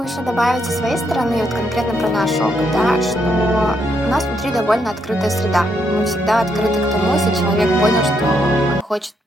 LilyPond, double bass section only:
\new Staff \with { instrumentName = "Double bass section" } { \clef bass \time 6/8 \key fis \major \tempo 4. = 96 fis,4. eis,4. | dis,4. cis,4. | b,,4. c,4. | cis,4. eis,4 r8 |
fis,4. dis,4. | cis,4. eis,4. | dis,4. cis,4. | }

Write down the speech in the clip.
еще добавить со своей стороны, вот конкретно про наш опыт, да, что у нас внутри довольно открытая среда. Мы всегда открыты к тому, если человек понял, что он хочет